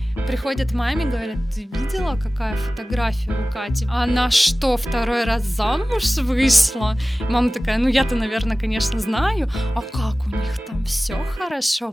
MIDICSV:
0, 0, Header, 1, 4, 480
1, 0, Start_track
1, 0, Key_signature, 0, "minor"
1, 0, Tempo, 781250
1, 1784, Time_signature, 4, 2, 24, 8
1, 7071, End_track
2, 0, Start_track
2, 0, Title_t, "Clean electric guitar"
2, 0, Program_c, 0, 27
2, 104, Note_on_c, 0, 64, 86
2, 108, Note_on_c, 0, 69, 85
2, 111, Note_on_c, 0, 72, 98
2, 210, Note_off_c, 0, 64, 0
2, 212, Note_off_c, 0, 69, 0
2, 214, Note_off_c, 0, 72, 0
2, 261, Note_on_c, 0, 72, 62
2, 263, Note_on_c, 0, 69, 58
2, 268, Note_on_c, 0, 64, 57
2, 305, Note_off_c, 0, 72, 0
2, 307, Note_off_c, 0, 69, 0
2, 309, Note_off_c, 0, 64, 0
2, 586, Note_on_c, 0, 64, 78
2, 589, Note_on_c, 0, 69, 85
2, 592, Note_on_c, 0, 72, 90
2, 691, Note_off_c, 0, 64, 0
2, 693, Note_off_c, 0, 69, 0
2, 694, Note_off_c, 0, 72, 0
2, 743, Note_on_c, 0, 72, 67
2, 748, Note_on_c, 0, 69, 66
2, 751, Note_on_c, 0, 64, 56
2, 787, Note_off_c, 0, 72, 0
2, 789, Note_off_c, 0, 69, 0
2, 790, Note_off_c, 0, 64, 0
2, 1066, Note_on_c, 0, 64, 78
2, 1069, Note_on_c, 0, 67, 84
2, 1072, Note_on_c, 0, 71, 95
2, 1171, Note_off_c, 0, 64, 0
2, 1173, Note_off_c, 0, 67, 0
2, 1174, Note_off_c, 0, 71, 0
2, 1219, Note_on_c, 0, 71, 66
2, 1225, Note_on_c, 0, 67, 55
2, 1228, Note_on_c, 0, 64, 51
2, 1265, Note_off_c, 0, 71, 0
2, 1267, Note_off_c, 0, 67, 0
2, 1269, Note_off_c, 0, 64, 0
2, 1546, Note_on_c, 0, 64, 84
2, 1550, Note_on_c, 0, 67, 92
2, 1552, Note_on_c, 0, 71, 101
2, 1651, Note_off_c, 0, 64, 0
2, 1653, Note_off_c, 0, 67, 0
2, 1654, Note_off_c, 0, 71, 0
2, 1700, Note_on_c, 0, 71, 63
2, 1704, Note_on_c, 0, 67, 59
2, 1708, Note_on_c, 0, 64, 47
2, 1745, Note_off_c, 0, 71, 0
2, 1747, Note_off_c, 0, 67, 0
2, 1749, Note_off_c, 0, 64, 0
2, 2026, Note_on_c, 0, 64, 86
2, 2029, Note_on_c, 0, 69, 92
2, 2031, Note_on_c, 0, 72, 114
2, 2131, Note_off_c, 0, 64, 0
2, 2133, Note_off_c, 0, 69, 0
2, 2134, Note_off_c, 0, 72, 0
2, 2181, Note_on_c, 0, 72, 62
2, 2184, Note_on_c, 0, 69, 59
2, 2188, Note_on_c, 0, 64, 47
2, 2225, Note_off_c, 0, 72, 0
2, 2227, Note_off_c, 0, 69, 0
2, 2229, Note_off_c, 0, 64, 0
2, 2503, Note_on_c, 0, 64, 86
2, 2507, Note_on_c, 0, 69, 88
2, 2509, Note_on_c, 0, 72, 99
2, 2609, Note_off_c, 0, 64, 0
2, 2612, Note_off_c, 0, 69, 0
2, 2613, Note_off_c, 0, 72, 0
2, 2658, Note_on_c, 0, 72, 54
2, 2661, Note_on_c, 0, 69, 61
2, 2664, Note_on_c, 0, 64, 53
2, 2704, Note_off_c, 0, 72, 0
2, 2706, Note_off_c, 0, 69, 0
2, 2707, Note_off_c, 0, 64, 0
2, 2983, Note_on_c, 0, 64, 90
2, 2987, Note_on_c, 0, 67, 93
2, 2990, Note_on_c, 0, 71, 101
2, 3090, Note_off_c, 0, 64, 0
2, 3092, Note_off_c, 0, 67, 0
2, 3093, Note_off_c, 0, 71, 0
2, 3140, Note_on_c, 0, 71, 59
2, 3144, Note_on_c, 0, 67, 57
2, 3147, Note_on_c, 0, 64, 49
2, 3185, Note_off_c, 0, 71, 0
2, 3187, Note_off_c, 0, 67, 0
2, 3189, Note_off_c, 0, 64, 0
2, 3465, Note_on_c, 0, 64, 81
2, 3470, Note_on_c, 0, 67, 98
2, 3472, Note_on_c, 0, 71, 88
2, 3571, Note_off_c, 0, 64, 0
2, 3573, Note_off_c, 0, 67, 0
2, 3574, Note_off_c, 0, 71, 0
2, 3622, Note_on_c, 0, 71, 60
2, 3624, Note_on_c, 0, 67, 65
2, 3630, Note_on_c, 0, 64, 47
2, 3666, Note_off_c, 0, 71, 0
2, 3667, Note_off_c, 0, 67, 0
2, 3670, Note_off_c, 0, 64, 0
2, 3946, Note_on_c, 0, 64, 98
2, 3950, Note_on_c, 0, 69, 109
2, 3952, Note_on_c, 0, 72, 100
2, 4052, Note_off_c, 0, 64, 0
2, 4053, Note_off_c, 0, 69, 0
2, 4055, Note_off_c, 0, 72, 0
2, 4101, Note_on_c, 0, 72, 64
2, 4104, Note_on_c, 0, 69, 62
2, 4108, Note_on_c, 0, 64, 57
2, 4146, Note_off_c, 0, 72, 0
2, 4147, Note_off_c, 0, 69, 0
2, 4149, Note_off_c, 0, 64, 0
2, 4426, Note_on_c, 0, 64, 85
2, 4430, Note_on_c, 0, 69, 91
2, 4433, Note_on_c, 0, 72, 82
2, 4532, Note_off_c, 0, 64, 0
2, 4534, Note_off_c, 0, 69, 0
2, 4535, Note_off_c, 0, 72, 0
2, 4582, Note_on_c, 0, 72, 60
2, 4586, Note_on_c, 0, 69, 53
2, 4591, Note_on_c, 0, 64, 50
2, 4626, Note_off_c, 0, 72, 0
2, 4629, Note_off_c, 0, 69, 0
2, 4631, Note_off_c, 0, 64, 0
2, 4909, Note_on_c, 0, 64, 85
2, 4912, Note_on_c, 0, 67, 96
2, 4916, Note_on_c, 0, 71, 104
2, 5013, Note_off_c, 0, 64, 0
2, 5015, Note_off_c, 0, 67, 0
2, 5017, Note_off_c, 0, 71, 0
2, 5067, Note_on_c, 0, 71, 61
2, 5071, Note_on_c, 0, 67, 57
2, 5074, Note_on_c, 0, 64, 55
2, 5109, Note_off_c, 0, 71, 0
2, 5111, Note_off_c, 0, 67, 0
2, 5112, Note_off_c, 0, 64, 0
2, 5387, Note_on_c, 0, 64, 100
2, 5393, Note_on_c, 0, 67, 98
2, 5394, Note_on_c, 0, 71, 96
2, 5492, Note_off_c, 0, 64, 0
2, 5495, Note_off_c, 0, 67, 0
2, 5496, Note_off_c, 0, 71, 0
2, 5543, Note_on_c, 0, 71, 64
2, 5549, Note_on_c, 0, 67, 59
2, 5551, Note_on_c, 0, 64, 58
2, 5587, Note_off_c, 0, 71, 0
2, 5590, Note_off_c, 0, 67, 0
2, 5591, Note_off_c, 0, 64, 0
2, 5866, Note_on_c, 0, 64, 84
2, 5871, Note_on_c, 0, 69, 99
2, 5873, Note_on_c, 0, 72, 102
2, 5972, Note_off_c, 0, 64, 0
2, 5974, Note_off_c, 0, 69, 0
2, 5975, Note_off_c, 0, 72, 0
2, 6025, Note_on_c, 0, 72, 61
2, 6028, Note_on_c, 0, 69, 60
2, 6031, Note_on_c, 0, 64, 56
2, 6068, Note_off_c, 0, 72, 0
2, 6069, Note_off_c, 0, 69, 0
2, 6071, Note_off_c, 0, 64, 0
2, 6344, Note_on_c, 0, 64, 88
2, 6348, Note_on_c, 0, 69, 96
2, 6350, Note_on_c, 0, 72, 99
2, 6451, Note_off_c, 0, 64, 0
2, 6452, Note_off_c, 0, 69, 0
2, 6454, Note_off_c, 0, 72, 0
2, 6499, Note_on_c, 0, 72, 68
2, 6505, Note_on_c, 0, 69, 63
2, 6506, Note_on_c, 0, 64, 52
2, 6545, Note_off_c, 0, 72, 0
2, 6548, Note_off_c, 0, 64, 0
2, 6548, Note_off_c, 0, 69, 0
2, 6826, Note_on_c, 0, 64, 92
2, 6830, Note_on_c, 0, 67, 101
2, 6832, Note_on_c, 0, 71, 96
2, 6931, Note_off_c, 0, 64, 0
2, 6933, Note_off_c, 0, 67, 0
2, 6934, Note_off_c, 0, 71, 0
2, 6983, Note_on_c, 0, 71, 68
2, 6987, Note_on_c, 0, 67, 62
2, 6989, Note_on_c, 0, 64, 50
2, 7027, Note_off_c, 0, 71, 0
2, 7029, Note_off_c, 0, 67, 0
2, 7030, Note_off_c, 0, 64, 0
2, 7071, End_track
3, 0, Start_track
3, 0, Title_t, "Clean electric guitar"
3, 0, Program_c, 1, 27
3, 100, Note_on_c, 1, 45, 80
3, 194, Note_off_c, 1, 45, 0
3, 341, Note_on_c, 1, 47, 85
3, 486, Note_off_c, 1, 47, 0
3, 580, Note_on_c, 1, 45, 83
3, 674, Note_off_c, 1, 45, 0
3, 822, Note_on_c, 1, 40, 86
3, 916, Note_off_c, 1, 40, 0
3, 1059, Note_on_c, 1, 40, 83
3, 1154, Note_off_c, 1, 40, 0
3, 1218, Note_on_c, 1, 41, 75
3, 1269, Note_off_c, 1, 41, 0
3, 1299, Note_on_c, 1, 43, 77
3, 1445, Note_off_c, 1, 43, 0
3, 1537, Note_on_c, 1, 43, 79
3, 1632, Note_off_c, 1, 43, 0
3, 1782, Note_on_c, 1, 45, 81
3, 1926, Note_off_c, 1, 45, 0
3, 2020, Note_on_c, 1, 45, 87
3, 2114, Note_off_c, 1, 45, 0
3, 2261, Note_on_c, 1, 48, 78
3, 2406, Note_off_c, 1, 48, 0
3, 2502, Note_on_c, 1, 45, 74
3, 2596, Note_off_c, 1, 45, 0
3, 2746, Note_on_c, 1, 40, 94
3, 2889, Note_off_c, 1, 40, 0
3, 2988, Note_on_c, 1, 40, 72
3, 3080, Note_off_c, 1, 40, 0
3, 3225, Note_on_c, 1, 43, 82
3, 3369, Note_off_c, 1, 43, 0
3, 3704, Note_on_c, 1, 45, 88
3, 3848, Note_off_c, 1, 45, 0
3, 3942, Note_on_c, 1, 45, 88
3, 4036, Note_off_c, 1, 45, 0
3, 4180, Note_on_c, 1, 47, 82
3, 4325, Note_off_c, 1, 47, 0
3, 4424, Note_on_c, 1, 45, 85
3, 4518, Note_off_c, 1, 45, 0
3, 4663, Note_on_c, 1, 40, 77
3, 4808, Note_off_c, 1, 40, 0
3, 4906, Note_on_c, 1, 40, 81
3, 4999, Note_off_c, 1, 40, 0
3, 5144, Note_on_c, 1, 43, 78
3, 5289, Note_off_c, 1, 43, 0
3, 5383, Note_on_c, 1, 43, 74
3, 5477, Note_off_c, 1, 43, 0
3, 5623, Note_on_c, 1, 45, 92
3, 5767, Note_off_c, 1, 45, 0
3, 5863, Note_on_c, 1, 45, 93
3, 5957, Note_off_c, 1, 45, 0
3, 6105, Note_on_c, 1, 48, 83
3, 6249, Note_off_c, 1, 48, 0
3, 6346, Note_on_c, 1, 45, 76
3, 6439, Note_off_c, 1, 45, 0
3, 6586, Note_on_c, 1, 40, 94
3, 6730, Note_off_c, 1, 40, 0
3, 6823, Note_on_c, 1, 40, 70
3, 6917, Note_off_c, 1, 40, 0
3, 7071, End_track
4, 0, Start_track
4, 0, Title_t, "Sub bass"
4, 0, Program_c, 2, 38
4, 0, Note_on_c, 2, 33, 105
4, 84, Note_off_c, 2, 33, 0
4, 109, Note_on_c, 2, 33, 101
4, 248, Note_off_c, 2, 33, 0
4, 348, Note_on_c, 2, 35, 85
4, 564, Note_off_c, 2, 35, 0
4, 588, Note_on_c, 2, 33, 97
4, 728, Note_off_c, 2, 33, 0
4, 828, Note_on_c, 2, 28, 106
4, 967, Note_off_c, 2, 28, 0
4, 1070, Note_on_c, 2, 28, 103
4, 1209, Note_off_c, 2, 28, 0
4, 1226, Note_on_c, 2, 29, 99
4, 1300, Note_off_c, 2, 29, 0
4, 1307, Note_on_c, 2, 31, 96
4, 1524, Note_off_c, 2, 31, 0
4, 1548, Note_on_c, 2, 31, 91
4, 1688, Note_off_c, 2, 31, 0
4, 1790, Note_on_c, 2, 33, 97
4, 2006, Note_off_c, 2, 33, 0
4, 2029, Note_on_c, 2, 33, 113
4, 2168, Note_off_c, 2, 33, 0
4, 2269, Note_on_c, 2, 36, 93
4, 2485, Note_off_c, 2, 36, 0
4, 2512, Note_on_c, 2, 33, 95
4, 2650, Note_off_c, 2, 33, 0
4, 2751, Note_on_c, 2, 28, 103
4, 2966, Note_off_c, 2, 28, 0
4, 2992, Note_on_c, 2, 28, 96
4, 3130, Note_off_c, 2, 28, 0
4, 3231, Note_on_c, 2, 31, 103
4, 3684, Note_off_c, 2, 31, 0
4, 3713, Note_on_c, 2, 33, 113
4, 3928, Note_off_c, 2, 33, 0
4, 3952, Note_on_c, 2, 33, 107
4, 4090, Note_off_c, 2, 33, 0
4, 4192, Note_on_c, 2, 35, 98
4, 4407, Note_off_c, 2, 35, 0
4, 4436, Note_on_c, 2, 33, 96
4, 4572, Note_off_c, 2, 33, 0
4, 4676, Note_on_c, 2, 28, 98
4, 4889, Note_off_c, 2, 28, 0
4, 4916, Note_on_c, 2, 28, 107
4, 5052, Note_off_c, 2, 28, 0
4, 5155, Note_on_c, 2, 31, 99
4, 5369, Note_off_c, 2, 31, 0
4, 5396, Note_on_c, 2, 31, 93
4, 5533, Note_off_c, 2, 31, 0
4, 5636, Note_on_c, 2, 33, 99
4, 5849, Note_off_c, 2, 33, 0
4, 5877, Note_on_c, 2, 33, 108
4, 6013, Note_off_c, 2, 33, 0
4, 6114, Note_on_c, 2, 36, 88
4, 6328, Note_off_c, 2, 36, 0
4, 6357, Note_on_c, 2, 33, 89
4, 6493, Note_off_c, 2, 33, 0
4, 6596, Note_on_c, 2, 28, 102
4, 6809, Note_off_c, 2, 28, 0
4, 6835, Note_on_c, 2, 28, 101
4, 6972, Note_off_c, 2, 28, 0
4, 7071, End_track
0, 0, End_of_file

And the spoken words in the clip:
Приходят маме, говорят, ты видела, какая фотография у Кати? Она что, второй раз замуж вышла? Мама такая, ну я-то, наверное, конечно, знаю. А как у них там все хорошо?